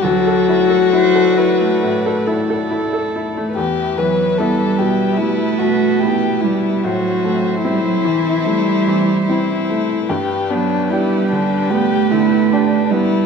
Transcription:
<<
  \new Staff \with { instrumentName = "Viola" } { \time 4/4 \key e \minor \tempo 4 = 73 a'4 c''8 b'4 a'4. | b'1 | c''1 | b'1 | }
  \new Staff \with { instrumentName = "Violin" } { \time 4/4 \key e \minor fis'2. r4 | g'8 b'8 a'8 g'8 e'8 fis'8 g'8 e'8 | fis'4 e'2 e'4 | g'8 d'8 e'8 d'8 g'8 e'8 d'8 e'8 | }
  \new Staff \with { instrumentName = "String section" } { \time 4/4 \key e \minor <a e' d''>1 | <b e' e''>1 | <c' e' e''>1 | <b d'' g''>1 | }
  \new Staff \with { instrumentName = "Upright piano" } { \time 4/4 \key e \minor d,16 a'16 e'16 a'16 e'16 a'16 e'16 a16 a,16 a'16 e'16 a'16 e'16 a'16 e'16 a16 | e,8 e8 <b e'>8 b,8 g8 b,8 <b e'>8 g8 | a,8 a8 <c' e'>8 e8 a8 e8 <c' e'>8 a8 | g,8 b8 <d' g'>8 d8 b8 d8 <d' g'>8 b8 | }
  \new Staff \with { instrumentName = "Cello" } { \clef bass \time 4/4 \key e \minor fis2. r4 | r8 fis8 g4 a4. g8 | fis4 g16 fis16 e8 g4. r8 | r8 fis8 g4 a4. g8 | }
>>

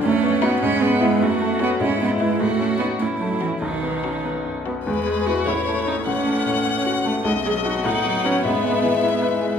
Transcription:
<<
  \new Staff \with { instrumentName = "Violin" } { \time 6/8 \key e \major \tempo 4. = 100 r4 dis'8 r4 e'8 | r4 fis'8 r4 e'8 | r4 fis'8 r4 fis'8 | r4 fis'8 r4 fis'8 |
b'4. cis''4. | fis''2. | dis''4. fis''4. | e''2. | }
  \new Staff \with { instrumentName = "Viola" } { \time 6/8 \key e \major cis'4. b4. | fis'4. e'4. | fis'4. e'4. | dis'2~ dis'16 r16 b8 |
gis8 gis'8 fis'8 e'4 dis'8 | cis'2 r8 a8 | gis8 gis'8 fis'8 dis'4 cis'8 | b2 r4 | }
  \new Staff \with { instrumentName = "Grand piano" } { \time 6/8 \key e \major fis,8 b8 <dis' fis'>8 gis,8 gis8 <b e'>8 | fis,8 a8 <cis' fis'>8 gis,8 gis8 <b e'>8 | a,8 cis'8 dis'8 cis'8 a8 cis'8 | b,,8 b8 cis'8 b8 fis,8 b8 |
e,8 gis8 <b e'>8 a,,8 a8 <cis' e'>8 | a,,8 a8 a,8 cis'8 fis'8 a8 | b,,8 fis8 <dis' fis'>8 a,8 fis8 <fis' b'>8 | gis,8 gis8 e8 e'8 b'8 gis8 | }
  \new Staff \with { instrumentName = "Cello" } { \time 6/8 \key e \major a4 b8 cis'8 b8 gis8 | a4 b8 cis'8 b8 gis8 | a4 b8 a8 fis8 e8 | dis4. r4. |
gis4. a4.~ | a2. | b2.~ | b2. | }
>>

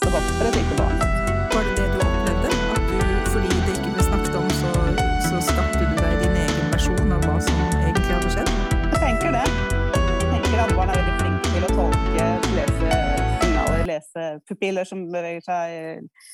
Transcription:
<<
  \new Staff \with { instrumentName = "Grand piano" } { \time 4/4 \key e \dorian \tempo 4 = 121 g'2 e''4 b'4 | cis''4 b'8 a'8 g'4. r8 | a'2 fis''4 e''4 | d''2.~ d''8 r8 |
g'2 e''4 b'4 | cis''4 b'8 a'8 g'4. r8 | a'2 fis''4 e''4 | }
  \new Staff \with { instrumentName = "Synth arpeggio sound" } { \time 4/4 \key e \dorian r16 fis'16 g'8 fis'8 e'16 e'8 r16 fis'8 g'16 g'8 r16 | r16 fis'16 g'8 fis'8 e'16 e'8 r16 fis'8 g'16 g'8 r16 | r16 e'16 fis'8 e'8 d'16 d'8 r16 e'8 fis'16 fis'8 r16 | r16 e'16 fis'8 e'8 d'16 d'8 r16 e'8 fis'16 fis'8 r16 |
r16 fis'16 g'8 fis'8 e'16 e'8 r16 fis'8 g'16 g'8 r16 | r16 fis'16 g'8 fis'8 e'16 e'8 r16 fis'8 g'16 g'8 r16 | r16 fis'16 g'8 fis'8 e'16 e'8 r16 fis'8 g'16 g'8 r16 | }
  \new Staff \with { instrumentName = "Synth keys" } { \time 4/4 \key e \dorian << { r1 | r1 | r1 | r2 r8 fis''8 a''4 |
r1 | r1 | r1 | } \\ { <g b e' g'>1 | <g b e' a'>1 | <fis a d' fis'>1 | <fis a d' a'>1 |
<g b e' g'>1 | <g b e' g'>2.~ <g b e' g'>8 <a cis' e' a'>8~ | <a cis' e' a'>2.~ <a cis' e' a'>8 r8 | } >> }
  \new Staff \with { instrumentName = "Analog synth pad" } { \time 4/4 \key e \dorian << { fis''1~ | fis''1~ | fis''1~ | fis''1~ |
fis''1~ | fis''2.~ fis''8 cis'8~ | cis'1 | } \\ { <g e'>1~ | <g e'>1 | <d a>1~ | <d a>1 |
<g e'>1~ | <g e'>2.~ <g e'>8 <a b>8~ | <a b>1 | } >> }
  \new Staff \with { instrumentName = "Analog synth bass" } { \clef bass \time 4/4 \key e \dorian e,,8 e,,8 e,,8 e,,8 e,,8 fis,,8 e,,8 fis,,8 | e,,8 e,,8 e,,8 e,,8 e,,8 fis,,8 e,,8 cis,8 | d,8 d,8 d,8 d,8 d,8 e,8 d,8 cis,8 | d,8 d,8 d,8 d,8 d,8 e,8 d,8 d,8 |
e,,8 e,,8 e,,8 e,,8 e,,8 fis,,8 e,,8 fis,,8 | e,8 e,8 e,8 e,8 e,8 fis,8 e,8 a,,8~ | a,,8 a,,8 a,,8 a,,8 a,,8 a,,8 a,,8 fis,,8 | }
  \new DrumStaff \with { instrumentName = "Drums" } \drummode { \time 4/4 <cymc hh bd>8 hh8 <hh sn>8 <hh bd>8 <hh bd>8 hh8 <hh sn>8 hh8 | <hh bd>8 hh8 <hh sn>8 <hh bd>8 <hh bd>8 hh8 <hh sn>8 hh8 | <hh bd>8 hh8 <hh sn>8 <hh bd>8 <hh bd>8 hh8 <hh sn>8 hh8 | <hh bd>8 <hh bd>8 <hh sn>8 <hh bd>8 <hh bd>8 hh8 <hh sn>8 hh8 |
<hh bd>8 hh8 <hh sn>8 <hh bd>8 <hh bd>8 hh8 <hh sn>8 hh8 | <hh bd>8 hh8 <hh sn>8 <hh bd>8 <hh bd>8 hh8 <hh sn>8 hh8 | <hh bd>8 hh8 <hh sn>8 <hh bd>8 <hh bd>8 hh8 <hh sn>8 hh8 | }
>>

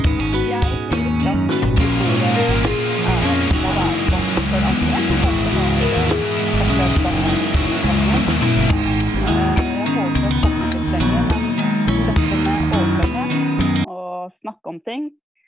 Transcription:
<<
  \new Staff \with { instrumentName = "Marimba" } { \time 6/8 \key gis \minor \tempo 4. = 69 dis'8 fis'4 ais8 cis'8 fis'8 | cis'8 eis'8 ais'8 gis'4 cis'8 | dis'8 e'4 gis8 b8 e'8 | e'8 fis'8 ais'8 gis'4 cis'8 |
dis'8 e'4 gis8 b8 e'8 | dis'4 e'8 b8 cis'8 b8 | dis'4 b8 ais8 gis8 e'8 | dis'4 e'8 b8 cis'8 b8 | }
  \new Staff \with { instrumentName = "Clean electric guitar" } { \clef bass \time 6/8 \key gis \minor << { <gis b>16 cis'16 b4 cis'4 b8 | eis'8 cis'4 eis'4 cis'8 | <fis gis e'>8 gis2~ gis8 | <e gis fis'>8 gis2 gis8~ |
gis8 gis2~ gis8~ | gis4. dis'4 gis16 b16 | r4. dis'4 cis'8 | r4. b4 gis16 ais16 | } \\ { gis,4 gis4 dis4 | ais,4 ais4 eis4 | fis,4 fis4 e,8 fis,8 | gis,4 e4 gis,4 |
fis,4 fis4 e,8 fis,8 | gis,4 gis4 dis4 | dis4 fis4 dis4 | dis4 fis4 dis4 | } >> }
  \new Staff \with { instrumentName = "Overdriven electric guitar" } { \clef bass \time 6/8 \key gis \minor r2. | <ais, eis ais cis'>4 <ais, eis ais cis'>8 <ais, eis ais cis'>4 <eis ais cis'>8 | <fis, cis e ais cis'>4 <cis e ais cis'>8 <fis, cis e ais cis'>4 <e ais cis'>8 | <gis, e gis b e'>4 <e gis b e'>8 <gis, e gis b e'>4 <gis b e'>8 |
<fis, cis e ais e'>4 <cis e ais e'>8 <fis, cis e ais e'>4 <e ais e'>8 | r2. | r2. | r2. | }
  \new Staff \with { instrumentName = "Fingered electric bass" } { \clef bass \time 6/8 \key gis \minor gis,,16 gis,,8 r16 gis,,16 r16 dis,8. fis,16 r16 gis,,16 | ais,,8 gis,8. gis,,8 r8 ais,,16 eis,8 | fis,,16 fis,,8 r16 fis,,16 r16 cis,8. dis,16 r16 cis,16 | gis,,8 cis,8. dis,8 r8 gis,,16 b,,8 |
fis,,16 fis,,8 r16 fis,,16 r16 cis,8. dis,16 r16 fis,,16 | gis,,16 gis,,8 gis,,16 dis,8 r4 cis,8 | dis,16 dis,8 dis,16 ais,,8 r4 ais,,8 | dis,16 dis,8 dis,16 fis,8 r4 fis,8 | }
  \new DrumStaff \with { instrumentName = "Drums" } \drummode { \time 6/8 <hh bd>8 hh8 <hh bd>8 <hh sn>8 hh8 sn16 tomfh16 | <hh bd>8 hh8 hh8 <hh sn>8 hh8 hh8 | <hh bd>8 hh8 <hh bd>8 <hh sn>8 hh8 hh8 | <hh bd>8 hh8 hh8 <hh sn>8 hh8 hh8 |
<hh bd>8 hh8 <hh bd>8 tommh8 sn16 sn16 tomfh8 | <cymc bd>8 cymr8 cymr8 <bd cymr sn>8 cymr8 cymr8 | <bd cymr>8 cymr8 cymr8 <bd cymr sn>8 cymr8 cymr8 | <cymc bd>8 cymr8 cymr8 <bd cymr sn>8 cymr8 cymr8 | }
>>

